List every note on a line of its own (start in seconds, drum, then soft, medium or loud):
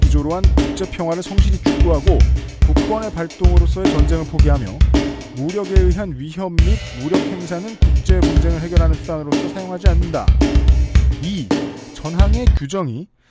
0.02 kick loud
0.02 closed hi-hat loud
0.18 closed hi-hat soft
0.30 closed hi-hat medium
0.44 kick medium
0.44 closed hi-hat medium
0.58 snare loud
0.83 closed hi-hat medium
0.98 closed hi-hat medium
1.11 closed hi-hat medium
1.25 snare soft
1.25 closed hi-hat soft
1.38 kick medium
1.38 closed hi-hat medium
1.53 closed hi-hat medium
1.66 snare loud
1.80 kick medium
1.80 closed hi-hat soft
1.93 open hi-hat medium
2.07 kick medium
2.07 closed hi-hat soft
2.20 kick loud
2.20 closed hi-hat loud
2.35 snare soft
2.35 closed hi-hat soft
2.48 closed hi-hat medium
2.62 kick medium
2.62 closed hi-hat medium
2.76 snare loud
3.02 closed hi-hat medium
3.17 closed hi-hat medium
3.30 closed hi-hat medium
3.44 kick loud
3.44 snare soft
3.44 closed hi-hat soft
3.57 kick medium
3.57 closed hi-hat medium
3.72 closed hi-hat medium
3.85 snare loud
3.99 kick medium
4.11 open hi-hat medium
4.25 closed hi-hat soft
4.39 kick loud
4.39 closed hi-hat loud
4.54 snare soft
4.54 closed hi-hat soft
4.66 closed hi-hat medium
4.80 kick medium
4.80 closed hi-hat medium
4.94 snare loud
5.08 closed hi-hat soft
5.21 closed hi-hat medium
5.37 closed hi-hat soft
5.49 closed hi-hat medium
5.63 snare soft
5.63 closed hi-hat soft
5.76 kick medium
5.76 closed hi-hat medium
5.91 closed hi-hat medium
6.59 kick loud
6.59 crash loud
6.86 closed hi-hat medium
7.00 closed hi-hat medium
7.14 snare loud
7.14 closed hi-hat medium
7.40 open hi-hat medium
7.68 closed hi-hat medium
7.82 kick loud
7.82 snare soft
7.95 closed hi-hat medium
8.09 kick medium
8.22 snare loud
8.22 closed hi-hat loud
8.36 kick medium
8.36 closed hi-hat medium
8.49 open hi-hat medium
8.76 kick loud
8.76 closed hi-hat loud
8.92 snare soft
9.04 closed hi-hat medium
9.32 snare loud
9.32 closed hi-hat loud
9.58 closed hi-hat medium
9.86 kick loud
9.86 closed hi-hat medium
10.01 snare soft
10.14 closed hi-hat medium
10.28 kick medium
10.41 snare loud
10.41 closed hi-hat loud
10.55 kick medium
10.55 closed hi-hat medium
10.68 kick medium
10.68 open hi-hat medium
10.95 kick loud
10.95 closed hi-hat loud
11.11 snare soft
11.23 closed hi-hat medium
11.37 closed hi-hat medium
11.50 snare loud
11.50 closed hi-hat medium
11.77 open hi-hat medium
12.05 closed hi-hat medium
12.20 kick loud
12.20 snare soft
12.33 closed hi-hat medium
12.47 kick loud